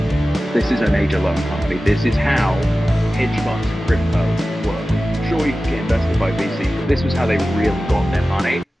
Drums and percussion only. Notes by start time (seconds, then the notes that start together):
0.10 kick, ride
0.35 snare, ride, tambourine
0.60 kick, ride, tambourine
0.74 snare
0.86 kick, ride
1.11 ride, tambourine
1.36 snare, ride, tambourine
1.62 kick, ride
1.86 kick, ride, tambourine
2.12 kick, ride
2.36 snare, ride, tambourine
2.62 kick, ride, tambourine
2.88 kick, crash
3.13 ride, tambourine
3.38 snare, ride, tambourine
3.63 kick, ride, tambourine
3.88 kick, ride, tambourine
4.13 kick, ride
4.37 snare, ride, tambourine
4.63 kick, ride, tambourine
4.77 snare
4.89 kick, ride
5.14 ride, tambourine
5.39 snare, ride, tambourine
5.64 kick, ride, tambourine
5.89 kick, ride, tambourine
6.14 kick, ride
6.39 snare, ride, tambourine
6.63 kick, ride, tambourine
6.76 snare
6.89 kick, ride
7.15 ride, tambourine
7.39 snare, ride, tambourine
7.65 kick, ride, tambourine
7.89 kick, ride, tambourine
8.15 kick, ride
8.39 snare, ride, tambourine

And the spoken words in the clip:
This is a major loan company. This is how hedge funds and crypto worked. Sure, you could get invested by VCs, but this was how they really got their money,